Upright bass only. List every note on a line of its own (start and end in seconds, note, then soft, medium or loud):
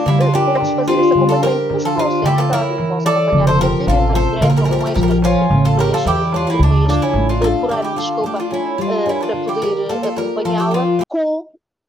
3.32 3.71 F1 medium
3.87 4.25 A1 medium
4.41 4.80 A#1 medium
4.96 5.34 A#1 medium
5.51 5.89 A1 medium
6.05 6.44 E2 medium
6.60 6.98 D2 medium
7.14 7.52 A1 medium